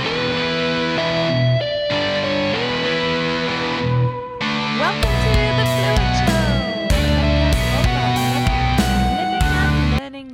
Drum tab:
HH |--------|--------|o-o-o-o-|o-o-o-o-|
SD |--------|--------|----o---|----o---|
BD |--------|--------|oo-o--o-|oo-o--o-|